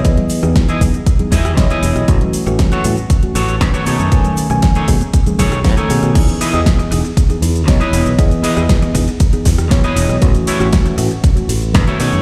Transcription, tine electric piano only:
\new Staff \with { instrumentName = "Tine electric piano" } { \time 4/4 \key e \major \tempo 4 = 118 <e b gis' dis''>8. <e b dis' gis'>8. <e b dis' gis'>16 r8 <e b dis' gis'>16 r8 <e b cis'' dis''>4 | <e a cis' fis'>8. <e a cis' fis'>8. <e a cis' fis'>16 r8 <e a cis' fis'>16 r8 <dis a cis' b'>4 | <dis a cis' gis''>8. <dis a cis' gis''>8. <dis a cis' gis'>16 r8 <dis a cis' gis'>16 <dis a cis' gis'>16 r8 <dis a cis' a'>16 <dis a cis' gis'>8 | <e b dis' gis'>8. <e b gis' dis''>8. <e b dis' gis'>16 r8 <e b dis' gis'>16 r8 <e b cis'' dis''>4 |
<e b gis' dis''>8. <e b gis' dis''>8. <e b dis' gis'>16 r8 <e b dis' gis'>16 r8 <e b cis''>4 | <e a cis' fis'>8. <e a cis' fis'>8. <e a cis' fis'>16 r8 <e a cis' fis'>16 r8 <dis a cis' b'>4 | }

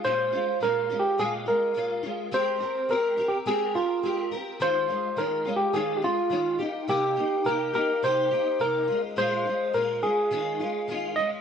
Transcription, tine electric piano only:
\new Staff \with { instrumentName = "Tine electric piano" } { \time 4/4 \key aes \major \tempo 4 = 105 c''4 \tuplet 3/2 { bes'4 g'8 } aes'8 bes'4 r8 | c''4 \tuplet 3/2 { bes'4 g'8 } aes'8 f'4 r8 | c''4 \tuplet 3/2 { bes'4 g'8 } aes'16. g'32 f'4 r8 | g'4 bes'8 bes'8 c''4 bes'8. r16 |
c''4 bes'8 aes'2 ees''8 | }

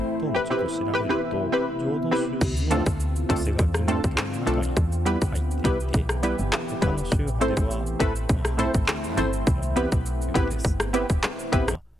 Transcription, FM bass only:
\new Staff \with { instrumentName = "FM bass" } { \clef bass \time 4/4 \key d \dorian \tempo 4 = 102 r1 | d,8. d,8. d,8 e,8. d,16 r8 b,,8 | e,8. d,8. c,8 b,,8. g,,16 r8 e,,8 | a,,8. a,,8. a,,8 b,,8. a,,16 r8 g,,8 |
c,8. b,,8. a,,8 g,,8. e,,16 r8 a,,8 | }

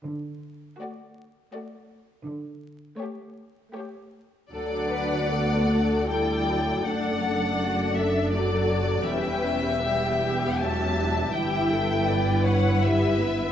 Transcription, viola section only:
\new Staff \with { instrumentName = "Viola section" } { \time 3/4 \key d \major \tempo 4 = 81 << { r2. | r2. | d'4 fis'4 e'4 | d'8 d'4. fis'4 |
cis'4 b8 b8 cis'8 d'8 | e'4 e'2 | } \\ { r4 a4 a4 | r4 a4 a4 | fis4 b8 a8 g8 fis8 | a4 a4 fis4 |
g4 g4 fis4 | e2 g8 b8 | } >> }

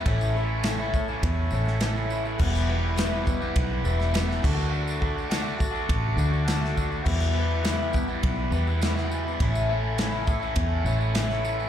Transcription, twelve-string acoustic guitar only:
\new Staff \with { instrumentName = "Twelve-string acoustic guitar" } { \time 4/4 \key e \dorian \tempo 4 = 103 <a, e a cis' e'>8 <a cis' e'>8 <e a cis' e'>8 <a cis' e'>4 <a cis' e'>8 <e a cis' e'>4 | <e, b, e g b e'>8 <e g b e'>8 <e g b e'>8 <e g b e'>4 <e g b e'>8 <e g b e'>8 <d a d' fis'>8~ | <d a d' fis'>8 <a d' fis'>8 <d a d' fis'>8 <a d' fis'>4 <a d' fis'>8 <d a d' fis'>4 | <e, b, e g b e'>8 <e g b e'>8 <e g b e'>8 <e g b e'>4 <e g b e'>8 <e g b e'>4 |
<a, e a cis' e'>8 <a cis' e'>8 <e a cis' e'>8 <a cis' e'>4 <a cis' e'>8 <e a cis' e'>4 | }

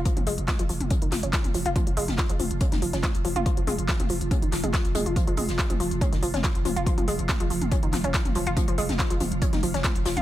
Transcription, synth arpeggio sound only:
\new Staff \with { instrumentName = "Synth arpeggio sound" } { \clef bass \time 4/4 \key des \major \tempo 4 = 141 f16 f16 aes16 r16 f16 f16 f16 r16 des'16 ees16 f16 des'16 f16 r16 f16 f'16 | f16 f16 aes16 r16 f16 f16 f16 r16 des'16 ees16 f16 des'16 f16 r16 f16 f'16 | f16 f16 aes16 r16 f16 f16 f16 r16 des'16 ees16 f16 aes16 f16 r16 aes16 f16 | f16 f16 aes16 r16 f16 f16 f16 r16 des'16 ees16 f16 des'16 f16 r16 f16 f'16 |
f16 f16 aes16 r16 f16 f16 f16 r16 des'16 ees16 f16 des'16 f16 r16 f16 f'16 | f16 f16 aes16 r16 f16 f16 f16 r16 des'16 ees16 f16 des'16 f16 r16 f16 f'16 | }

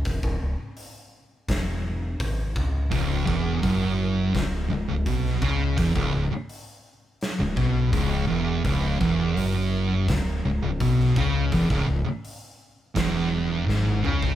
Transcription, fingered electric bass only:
\new Staff \with { instrumentName = "Fingered electric bass" } { \clef bass \time 4/4 \key cis \minor \tempo 4 = 84 e,,16 cis,,16 cis,,16 r4 r16 e,,4 gis,,8 cis,8 | cis,,8 e,,8 fis,,4 cis,,8 cis,,16 cis,,16 b,,8 cis,8 | e,,16 cis,,16 cis,,16 r4. cis,,16 b,,8 cis,,8 e,,8 | cis,,8 e,,8 fis,,4 cis,,8 cis,,16 cis,,16 b,,8 cis,8 |
e,,16 cis,,16 cis,,16 r4 r16 e,,4 gis,,8 cis,8 | }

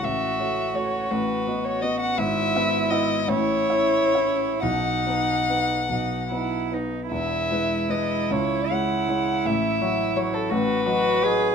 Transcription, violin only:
\new Staff \with { instrumentName = "Violin" } { \time 6/8 \key b \mixolydian \tempo 4. = 54 e''4 cis''8 b'8. cis''16 dis''16 fis''16 | e''4 dis''8 cis''4. | fis''2~ fis''8 r8 | e''4 dis''8 cis''8 fis''4 |
e''4 cis''16 a'16 b'4. | }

